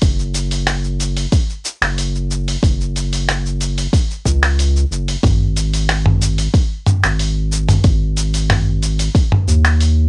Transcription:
0.02 1.26 F#1 loud
0.02 kick loud
0.02 open hi-hat medium
0.02 shaker soft
0.19 shaker soft
0.34 open hi-hat soft
0.34 shaker medium
0.51 open hi-hat soft
0.51 shaker soft
0.67 finger snap medium
0.67 open hi-hat medium
0.67 shaker soft
0.84 shaker soft
1.00 open hi-hat soft
1.00 shaker medium
1.17 open hi-hat soft
1.17 shaker soft
1.32 kick loud
1.32 open hi-hat medium
1.32 shaker soft
1.50 shaker soft
1.65 shaker medium
1.82 2.56 F#1 loud
1.82 finger snap medium
1.82 open hi-hat soft
1.82 shaker soft
1.98 open hi-hat medium
1.98 shaker soft
2.15 shaker soft
2.31 shaker medium
2.48 open hi-hat soft
2.48 shaker soft
2.63 3.87 F#1 loud
2.63 kick loud
2.63 open hi-hat medium
2.63 shaker soft
2.81 shaker soft
2.96 open hi-hat soft
2.96 shaker medium
3.13 open hi-hat soft
3.13 shaker soft
3.29 finger snap medium
3.29 open hi-hat medium
3.29 shaker soft
3.46 shaker soft
3.61 open hi-hat soft
3.61 shaker medium
3.78 open hi-hat soft
3.78 shaker soft
3.93 kick loud
3.93 open hi-hat medium
3.93 shaker soft
4.11 shaker soft
4.25 4.85 C#2 medium
4.25 kick medium
4.25 shaker medium
4.43 finger snap medium
4.43 open hi-hat soft
4.43 shaker soft
4.59 open hi-hat medium
4.59 shaker soft
4.76 shaker soft
4.91 5.16 F#1 medium
4.91 shaker medium
5.08 open hi-hat soft
5.08 shaker soft
5.23 6.48 G#1 loud
5.23 kick loud
5.23 mid tom medium
5.23 open hi-hat medium
5.23 shaker soft
5.57 open hi-hat soft
5.57 shaker medium
5.74 open hi-hat soft
5.74 shaker soft
5.89 finger snap medium
5.89 open hi-hat medium
5.89 shaker soft
6.06 mid tom medium
6.22 open hi-hat soft
6.22 shaker medium
6.38 open hi-hat soft
6.38 shaker soft
6.54 kick loud
6.54 open hi-hat medium
6.54 shaker soft
6.87 mid tom medium
6.87 shaker medium
7.04 7.78 G#1 medium
7.04 finger snap medium
7.04 open hi-hat soft
7.04 shaker soft
7.19 open hi-hat medium
7.19 shaker soft
7.52 shaker medium
7.69 mid tom medium
7.69 open hi-hat soft
7.69 shaker soft
7.84 9.09 G#1 loud
7.84 kick loud
7.84 open hi-hat medium
7.84 shaker soft
8.17 open hi-hat soft
8.17 shaker medium
8.34 open hi-hat soft
8.34 shaker soft
8.50 finger snap medium
8.50 mid tom medium
8.50 open hi-hat medium
8.50 shaker soft
8.83 open hi-hat soft
8.83 shaker medium
8.99 open hi-hat soft
8.99 shaker soft
9.15 kick loud
9.15 open hi-hat medium
9.15 shaker soft
9.32 mid tom medium
9.47 10.07 D#2 medium
9.47 shaker medium
9.65 finger snap medium
9.65 open hi-hat soft
9.65 shaker soft
9.80 open hi-hat medium
9.80 shaker soft

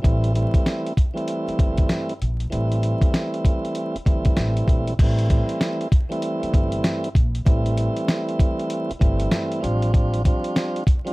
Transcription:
0.02 0.44 A1 loud
0.02 0.32 E3 medium
0.02 0.32 G3 medium
0.02 0.33 A3 medium
0.02 0.33 C4 medium
0.02 0.33 E4 loud
0.02 kick loud
0.02 closed hi-hat medium
0.24 closed hi-hat medium
0.33 0.92 E3 medium
0.33 0.93 G3 medium
0.33 0.93 A3 medium
0.33 0.93 C4 medium
0.33 0.94 E4 loud
0.33 closed hi-hat medium
0.54 kick medium
0.54 closed hi-hat medium
0.66 snare loud
0.66 closed hi-hat medium
0.86 closed hi-hat soft
0.97 kick loud
0.97 closed hi-hat medium
1.14 2.13 E3 loud
1.14 2.13 G3 medium
1.14 2.14 A3 medium
1.14 2.14 C4 medium
1.14 2.14 E4 loud
1.14 closed hi-hat soft
1.28 closed hi-hat medium
1.48 muted upright bass stroke soft
1.48 closed hi-hat soft
1.59 1.83 G1 medium
1.59 kick medium
1.59 closed hi-hat medium
1.78 kick medium
1.78 closed hi-hat medium
1.89 snare loud
1.89 closed hi-hat medium
2.09 closed hi-hat medium
2.22 2.45 A#1 medium
2.22 closed hi-hat medium
2.40 closed hi-hat medium
2.50 2.91 A1 loud
2.50 3.96 E3 medium
2.50 3.96 G3 medium
2.50 3.97 A3 medium
2.50 3.97 C4 medium
2.50 3.97 E4 loud
2.50 closed hi-hat medium
2.72 closed hi-hat medium
2.83 closed hi-hat medium
3.01 kick medium
3.01 closed hi-hat medium
3.14 snare loud
3.14 closed hi-hat loud
3.34 closed hi-hat soft
3.45 kick loud
3.45 closed hi-hat medium
3.65 closed hi-hat soft
3.75 closed hi-hat medium
3.95 muted upright bass stroke soft
3.95 closed hi-hat soft
4.05 4.31 G1 medium
4.05 4.93 E3 medium
4.05 4.93 G3 medium
4.05 4.94 A3 medium
4.05 4.94 C4 medium
4.05 4.94 E4 loud
4.05 kick medium
4.05 closed hi-hat medium
4.25 kick loud
4.25 closed hi-hat medium
4.37 4.62 A1 medium
4.37 snare loud
4.37 closed hi-hat medium
4.57 closed hi-hat medium
4.68 4.92 A#1 medium
4.68 kick medium
4.68 closed hi-hat medium
4.87 closed hi-hat medium
4.99 5.38 A1 loud
4.99 5.27 E3 medium
4.99 5.28 G3 medium
4.99 5.29 A3 medium
4.99 5.29 C4 medium
4.99 kick loud
4.99 closed hi-hat medium
4.99 crash loud
5.04 5.30 E4 loud
5.19 closed hi-hat medium
5.28 5.87 E3 medium
5.28 5.88 G3 medium
5.28 5.88 A3 medium
5.28 5.88 C4 medium
5.28 5.89 E4 loud
5.28 kick medium
5.28 closed hi-hat medium
5.49 closed hi-hat medium
5.61 snare loud
5.61 closed hi-hat medium
5.81 closed hi-hat soft
5.92 kick loud
5.92 closed hi-hat medium
6.09 7.08 E3 medium
6.09 7.08 G3 medium
6.09 7.09 A3 medium
6.09 7.09 C4 medium
6.09 7.09 E4 loud
6.09 closed hi-hat soft
6.22 closed hi-hat medium
6.43 muted upright bass stroke soft
6.43 closed hi-hat medium
6.54 6.78 G1 loud
6.54 kick medium
6.54 closed hi-hat medium
6.72 closed hi-hat medium
6.84 snare loud
6.84 closed hi-hat medium
7.04 closed hi-hat medium
7.15 7.40 A#1 medium
7.15 kick medium
7.15 closed hi-hat medium
7.35 closed hi-hat medium
7.45 7.86 A1 loud
7.45 8.91 E3 medium
7.45 8.91 G3 medium
7.45 8.92 A3 medium
7.45 8.92 C4 medium
7.45 8.92 E4 loud
7.45 kick loud
7.45 closed hi-hat medium
7.66 closed hi-hat medium
7.77 closed hi-hat medium
7.97 closed hi-hat medium
8.08 snare loud
8.08 closed hi-hat loud
8.29 closed hi-hat soft
8.39 kick loud
8.39 closed hi-hat medium
8.59 closed hi-hat soft
8.70 closed hi-hat medium
8.90 muted upright bass stroke soft
8.90 closed hi-hat medium
8.99 9.26 G1 medium
8.99 9.62 E3 medium
8.99 9.60 G3 medium
8.99 9.63 A3 medium
8.99 9.61 C4 medium
8.99 9.64 E4 loud
8.99 kick medium
8.99 closed hi-hat medium
9.20 closed hi-hat medium
9.31 snare loud
9.31 closed hi-hat medium
9.52 closed hi-hat medium
9.61 10.27 A1 loud
9.61 9.90 F3 loud
9.61 9.91 G3 medium
9.61 9.92 C4 medium
9.61 9.92 D4 medium
9.61 9.92 F4 loud
9.61 closed hi-hat medium
9.82 closed hi-hat medium
9.91 10.22 F3 medium
9.91 10.22 G3 medium
9.91 10.22 C4 medium
9.91 10.23 D4 medium
9.91 10.23 F4 loud
9.91 kick loud
9.91 closed hi-hat medium
10.14 closed hi-hat medium
10.24 10.83 F3 loud
10.24 10.83 G3 medium
10.24 10.83 C4 medium
10.24 10.84 D4 medium
10.24 10.84 F4 loud
10.24 kick medium
10.24 closed hi-hat medium
10.44 closed hi-hat medium
10.56 snare loud
10.56 closed hi-hat medium
10.76 closed hi-hat soft
10.87 kick loud
10.87 closed hi-hat medium
11.05 11.13 F3 medium
11.05 11.13 G3 medium
11.05 11.13 C4 medium
11.05 11.13 D4 medium
11.05 11.13 F4 loud
11.05 closed hi-hat soft

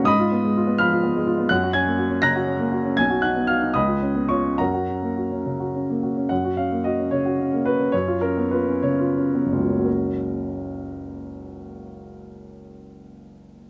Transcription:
0.03 1.44 G#2 medium
0.03 0.75 D#5 medium
0.03 0.75 B5 medium
0.03 0.78 D#6 loud
0.19 0.38 F4 medium
0.32 0.50 B3 soft
0.44 0.62 G#3 soft
0.57 0.75 F4 soft
0.67 0.86 B3 soft
0.78 0.98 F3 soft
0.78 1.46 F5 medium
0.78 1.46 B5 medium
0.78 1.50 F6 medium
0.92 1.10 F4 soft
1.03 1.21 B3 soft
1.16 1.34 G#3 soft
1.27 1.45 F4 medium
1.38 1.50 B3 soft
1.49 2.94 F#2 medium
1.49 1.73 F#5 medium
1.49 1.73 F#6 medium
1.63 1.82 F#4 medium
1.73 1.93 C#4 soft
1.73 2.19 G#5 medium
1.73 2.22 G#6 medium
1.87 2.05 A#3 soft
1.98 2.17 F#4 soft
2.10 2.30 C#4 medium
2.22 2.42 C#3 soft
2.22 2.94 A#5 medium
2.22 2.93 F#6 medium
2.22 2.97 A#6 medium
2.36 2.55 F#4 soft
2.47 2.67 C#4 soft
2.59 2.79 A#3 soft
2.72 2.92 F#4 soft
2.85 2.97 C#4 soft
2.97 3.74 B1 medium
2.97 3.22 G#5 medium
2.97 3.23 G#6 medium
3.10 3.31 F#4 soft
3.22 3.44 D#4 soft
3.22 3.47 F#5 soft
3.22 3.49 F#6 medium
3.36 3.57 B3 soft
3.47 3.70 F#4 soft
3.47 3.73 F5 medium
3.47 3.75 F6 medium
3.62 3.75 D#4 soft
3.74 4.56 C#2 medium
3.74 4.26 D#5 medium
3.74 4.26 B5 medium
3.74 4.29 D#6 medium
3.88 4.10 F4 soft
4.02 4.24 C#4 soft
4.15 4.38 B3 soft
4.29 4.53 F4 soft
4.29 4.56 C#5 medium
4.29 4.58 C#6 medium
4.44 4.59 C#4 soft
4.58 6.27 F#2 soft
4.58 5.99 A#4 soft
4.58 5.99 F#5 soft
4.58 6.02 A#5 medium
4.74 4.97 F#4 soft
4.88 5.11 C#4 soft
5.02 5.25 A#3 soft
5.17 5.40 F#4 soft
5.31 5.54 C#4 soft
5.46 5.68 C#3 soft
5.60 5.83 F#4 soft
5.75 5.97 C#4 soft
5.90 6.12 A#3 soft
6.03 6.25 F#4 soft
6.17 6.30 C#4 soft
6.29 7.89 F#2 soft
6.29 6.56 F#5 medium
6.44 6.65 F#4 soft
6.57 6.79 C#4 soft
6.57 6.84 F5 medium
6.72 6.92 A#3 soft
6.84 7.06 F#4 soft
6.84 7.11 D#5 medium
6.99 7.20 C#4 soft
7.11 7.33 C#3 soft
7.11 7.65 C#5 medium
7.26 7.46 F#4 soft
7.39 7.60 C#4 soft
7.53 7.74 A#3 soft
7.65 7.88 F#4 soft
7.65 7.93 B4 medium
7.80 7.93 C#4 soft
7.92 9.83 F#2 medium
7.92 8.20 C#5 medium
8.08 8.30 F4 soft
8.21 8.45 C#4 soft
8.21 8.50 A#4 medium
8.37 8.60 B3 soft
8.51 8.76 F4 soft
8.51 8.82 B4 medium
8.67 8.92 C#4 soft
8.82 9.09 C#3 soft
8.82 9.87 C#5 medium
8.99 9.26 F4 soft
9.17 9.45 C#4 soft
9.35 9.63 B3 soft
9.46 13.37 F#1 soft
9.53 13.44 C#2 soft
9.53 9.81 F4 soft
9.59 13.51 F#3 soft
9.66 13.57 A#3 soft
9.70 9.72 C#4 soft
9.70 13.64 C#4 soft
9.79 13.70 F#4 soft
9.85 13.70 A#4 soft

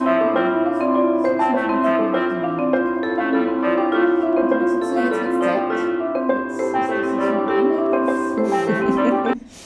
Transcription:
0.00 2.57 A2 medium
0.00 0.10 C4 medium
0.06 0.17 F3 medium
0.06 0.25 E4 medium
0.06 0.25 E5 medium
0.10 0.32 E4 medium
0.21 0.40 D4 medium
0.21 0.40 A4 medium
0.35 0.47 C4 medium
0.35 0.55 F4 medium
0.35 0.55 C5 medium
0.41 0.63 E4 medium
0.66 0.85 D4 medium
0.66 0.85 F5 medium
0.72 0.94 E4 medium
0.80 1.00 C4 medium
0.80 0.93 D5 medium
0.94 1.14 F4 medium
0.94 1.14 D5 medium
1.03 1.24 E4 medium
1.24 1.44 C5 medium
1.34 1.56 E4 medium
1.39 1.51 C4 medium
1.39 1.59 A5 medium
1.54 1.66 A3 medium
1.54 1.73 C5 medium
1.65 1.87 E4 medium
1.69 1.89 C4 medium
1.84 1.95 F3 medium
1.84 2.03 E4 medium
1.84 2.03 E5 medium
1.96 2.18 D4 medium
1.96 2.18 E4 soft
1.96 2.18 A4 medium
2.14 2.25 C4 medium
2.14 2.33 F4 medium
2.14 2.33 C5 medium
2.27 2.49 E4 soft
2.43 2.63 D4 medium
2.43 2.63 F5 medium
2.58 2.78 C4 medium
2.58 2.78 D5 medium
2.73 6.14 A2 medium
2.73 2.95 F4 soft
2.73 2.93 F4 medium
2.73 2.92 C5 medium
3.03 3.26 F4 medium
3.03 3.22 A4 medium
3.18 3.29 A3 medium
3.18 3.37 F5 medium
3.33 3.44 G3 medium
3.33 3.57 F4 medium
3.33 3.52 A4 medium
3.48 3.67 C4 medium
3.62 3.73 F3 medium
3.62 3.82 E4 medium
3.62 3.82 D5 medium
3.67 3.88 F4 medium
3.78 3.97 D4 medium
3.78 3.97 G4 medium
3.92 4.03 A3 medium
3.92 4.11 F4 medium
3.92 4.12 A4 medium
3.97 4.19 F4 medium
4.22 4.41 D4 medium
4.22 4.41 E5 medium
4.29 4.50 F4 medium
4.36 4.56 C4 medium
4.36 4.50 C5 medium
4.51 4.71 F4 medium
4.51 4.71 C5 medium
4.60 4.81 F4 medium
4.82 5.01 A4 medium
4.91 5.13 F4 medium
4.96 5.07 A3 medium
4.96 5.15 F5 medium
5.11 5.22 G3 medium
5.11 5.30 A4 medium
5.22 5.45 C4 medium
5.22 5.44 F4 medium
5.41 5.52 F3 medium
5.41 5.60 E4 medium
5.41 5.60 D5 medium
5.53 5.75 D4 medium
5.53 5.75 F4 soft
5.53 5.75 G4 medium
5.70 5.81 A3 medium
5.70 5.89 F4 medium
5.70 5.89 A4 medium
5.84 6.06 F4 soft
6.00 6.19 D4 medium
6.00 6.19 E5 medium
6.15 6.34 C4 medium
6.15 6.28 C5 medium
6.29 9.33 A2 medium
6.29 6.51 G4 soft
6.29 6.49 G4 medium
6.29 6.49 C5 medium
6.59 6.82 G4 soft
6.59 6.79 A4 medium
6.59 6.79 C5 medium
6.74 6.85 C4 medium
6.74 6.93 G5 medium
6.89 7.00 A3 medium
6.89 7.14 G4 medium
6.89 7.08 A4 medium
6.89 7.08 C5 medium
7.03 7.23 C4 medium
7.18 7.30 G3 medium
7.18 7.38 E4 medium
7.18 7.38 D5 medium
7.23 7.45 G4 medium
7.33 7.53 D4 medium
7.33 7.53 G4 medium
7.48 7.59 C4 medium
7.48 7.68 G4 medium
7.48 7.68 A4 medium
7.54 7.75 G4 medium
7.78 7.97 D4 medium
7.78 7.97 E5 medium
7.85 8.06 G4 medium
7.93 8.12 C4 medium
7.93 8.06 C5 medium
8.08 8.27 G4 medium
8.08 8.27 C5 medium
8.15 8.37 G4 medium
8.37 8.57 A4 medium
8.37 8.57 C5 medium
8.47 8.68 G4 medium
8.52 8.63 C4 medium
8.52 8.71 G5 medium
8.66 8.78 A3 medium
8.66 8.86 A4 medium
8.66 8.87 C5 medium
8.78 9.01 C4 medium
8.78 9.00 G4 medium
8.97 9.08 G3 medium
8.97 9.16 E4 medium
8.97 9.16 D5 medium
9.09 9.31 D4 medium
9.09 9.31 G4 soft
9.09 9.31 G4 medium
9.26 9.33 C4 medium
9.26 9.33 G4 medium
9.26 9.33 A4 medium

